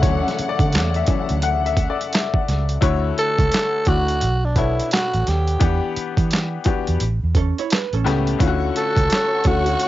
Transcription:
Already playing: C#3 A3 D5 E5 F#5
0.01 D2 E3 F#3 C#4 C#5, kick, closed hi-hat
0.28 snare, closed hi-hat
0.39 muted fingered electric bass stroke, closed hi-hat
0.49 D5
0.59 D3, kick, closed hi-hat
0.72 E2, snare, clap, closed hi-hat
0.94 E5, closed hi-hat
1.06 E3 F#3 C#4, kick, closed hi-hat
1.29 D2, closed hi-hat
1.42 F#5, closed hi-hat
1.66 E5, closed hi-hat
1.77 kick, closed hi-hat
1.90 D5
2.01 closed hi-hat
2.13 snare, clap, closed hi-hat
2.34 kick
2.48 C#2, snare, closed hi-hat
2.69 closed hi-hat
2.81 D2 D3 A3 E4 F#4 C#5, kick, closed hi-hat
3.18 A4, closed hi-hat
3.39 C#2, kick, closed hi-hat
3.52 snare, clap, closed hi-hat
3.85 D2 D3 A3 E4 F#4 D5, kick, closed hi-hat
4.08 closed hi-hat
4.21 B1, closed hi-hat
4.45 D4
4.56 B2 B3 D4 E4 A4 C#5, kick, closed hi-hat
4.79 closed hi-hat
4.91 F#4, snare, clap, closed hi-hat
5.14 A1, closed hi-hat
5.27 D#2 G4, snare, closed hi-hat
5.47 closed hi-hat
5.59 E2 E3 B3 D4 G4 F#5, kick, closed hi-hat
5.96 muted fingered electric bass stroke, closed hi-hat
6.17 E3, kick, closed hi-hat
6.31 snare, clap, closed hi-hat
6.64 E3 B3 D4 F#4 G4, muted fingered electric bass stroke, kick, closed hi-hat
6.87 E2, closed hi-hat
7.00 A1, closed hi-hat
7.23 E2
7.35 C#4 A4, kick, closed hi-hat
7.58 E4 C#5, closed hi-hat
7.70 B4, snare, clap, closed hi-hat
7.93 A1 C#4 A4, closed hi-hat
8.04 C#2 A2 A3 B3 C#4 G4, snare, closed hi-hat
8.27 closed hi-hat
8.39 D2 D3 A3 C#4 E4 F4 F#4 C#5 C#6, kick, closed hi-hat
8.47 F#4
8.76 A4, closed hi-hat
8.97 C#2, kick, closed hi-hat
9.10 snare, clap, closed hi-hat
9.44 D2 D3 A3 C#4 E4 F#4 A4, kick, closed hi-hat
9.66 closed hi-hat
9.80 closed hi-hat

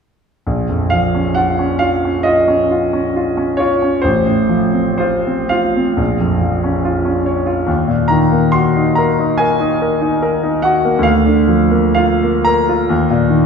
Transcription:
0.47 A#1
0.69 F2
0.90 F3 F5
1.15 C#4
1.34 F4 F#5
1.59 C#4
1.79 F4 F5
2.05 C#4
2.23 F4 D#5
2.48 C#4
2.71 F4
2.93 C#4
3.16 F4
3.37 C#4
3.57 F4 C#5
3.82 C#4
4.02 A1 C5
4.26 A2
4.49 F3
4.73 C4
4.98 F4 C5
5.26 C4
5.49 F4 F5
5.76 C4
5.97 A#1
6.20 F2
6.41 F3
6.64 C#4
6.85 F4
7.05 C#4
7.26 C#5
7.46 F4
7.67 D#2
7.88 A#2
8.08 D#3 A#5
8.32 A#3
8.52 F#4 C6
8.76 D#4
8.95 A#4 A#5
9.19 D#4
9.38 A#4 G#5
9.60 D#4
9.82 A#4
10.02 D#4
10.22 A#4
10.43 D#4
10.62 F#4 F#5
10.85 A#3
10.99 D2
11.03 F5
11.26 D3
11.48 F3
11.71 A#3
11.95 F4 F5
12.23 A#3
12.45 A#4 A#5
12.69 F4
12.89 D#2
13.10 A#2
13.30 D#3

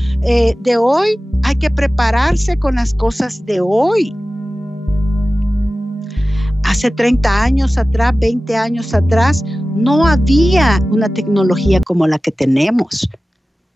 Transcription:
Already playing: C2 D#3 G3 A#3 C4 G4
1.33 C2
2.29 G#1 D#3
2.60 G#3
4.87 G#1
6.17 G#1
7.13 G#1
7.45 C2
7.68 A#3
7.81 G3
7.95 G4
8.20 C4
8.94 F2
10.03 C2
11.65 C2

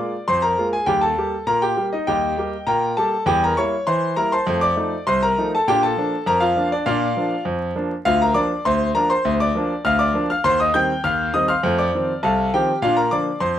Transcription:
Already playing: G#3 A#3 F4 D5 D6
0.28 F2 C5 C6
0.42 A#4 A#5
0.58 G#3 A#3 F4
0.73 G#4 G#5
0.86 D#2 G3 G4 G5
1.01 A4 A5
1.18 G3 A#3 G4
1.47 A#2 A#4 A#5
1.62 G4 G5
1.77 G3 A#3 G4
1.93 D#4 D#5
2.07 D#2 G3 G4 D#5 G5
2.38 G3 A#3 G4
2.67 A#2 A#4 G5 A#5
2.97 G3 A#3 G4 A4 A5
3.26 E2 G3 G4 G5
3.44 A#4 A#5
3.57 G3 A#3 E4 C#5 C#6
3.87 E3 C5 C6
4.16 G3 A#3 E4 A#4 A#5
4.32 C5 A5 C6
4.47 F2 A3
4.61 D5 D6
4.76 F3 A3 D#4
5.07 C2 C5 C6
5.23 A#4 A#5
5.38 F3 A3 D#4
5.55 A4 A5
5.68 A#2 D4 G4 G5
5.83 A4 A5
5.97 F3 A#3 D4
6.26 F2 A#4 A#5
6.40 F4 F5
6.56 F3 A#3 D4
6.72 D4 D5
6.86 A#2 D4 F4 D5 F5
7.17 F3 A#3 D4
7.45 F2
7.76 F3 A#3 D4
8.05 D2 F4 F5
8.22 A#4 A#5
8.34 F3 A#3 D4 D5 D6
8.65 D2 C5 C6
8.95 F3 A#3 D4 A#4 A#5
9.10 C5 C6
9.25 D2
9.40 D5 D6
9.55 F3 A#3 D4
9.85 D2 F5 F6
9.99 D5 D6
10.14 F3 A#3 D4
10.30 F5 F6
10.44 D#2 C5 C6
10.60 D#5 D#6
10.74 D#3 G3 C4 G5 G6
11.04 D#2 F5 F6
11.34 D#3 G3 C4 D#5 D#6
11.48 F5 C6 F6
11.63 F2 A3
11.79 D5 D6
11.95 D#3 F3 C4
12.23 C2 A4 F5 A5
12.54 D#3 F3 C4 G4 G5
12.82 A#2 D4 F4 F5
12.97 A#4 A#5
13.11 D3 F3 A#3 D5 D6
13.40 F2 C5 C6

